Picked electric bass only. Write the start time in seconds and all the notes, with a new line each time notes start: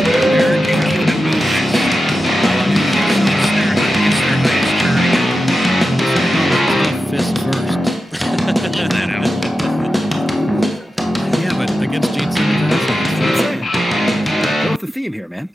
0.05 G#1
0.22 G#1
0.38 G#1
0.74 G#1
0.90 G#1
1.08 F1
1.25 D#2
1.41 C1
1.60 C1
1.76 C#1
1.92 D#1
2.09 C1
2.27 C1
2.44 F#1
2.61 C1
2.77 C1
2.93 C#1
3.10 C1
3.27 C1
3.44 G#1
3.63 C1
3.80 C1
3.94 G#1
4.12 F1
4.30 F1
4.46 F#1
4.63 G#1
4.81 F1
4.98 F1
5.15 B1
5.33 F1
5.48 F1
5.65 F#1
5.83 F1
5.99 C2
6.16 F1
6.34 F#1
6.50 C#2
6.67 C2
6.85 C1
7.01 C1
7.18 F1
7.36 C1
7.52 C1
7.70 F1
8.22 D#1
8.38 C#1
8.56 C1
8.74 C1
8.91 F#1
9.09 C1
9.26 C1
9.43 D#1
9.60 D#1
9.79 D#1
9.94 G#1
10.11 D#1
10.29 D#1
10.48 G#1
10.98 F1
11.15 D#1
11.33 D#1
11.50 D#1
11.68 G#1
11.85 D#1
12.03 D#1
12.19 F1
12.37 G#1
12.54 G#1
12.72 C2
12.88 G#1
13.05 G#1
13.24 C2
13.74 A#1
13.91 G#1
14.11 G#1
14.26 G#1
14.44 D2
14.62 G#1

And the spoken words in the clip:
American Capitalist. I like. Yeah, you could've gone lot. it's their it's their highest charting album. You should have gone with Tough Fist first. I love that album. Ooh. yeah, but against Gene Simmons' asshole. It's That's what I'm saying. Yeah, go with the theme here, man.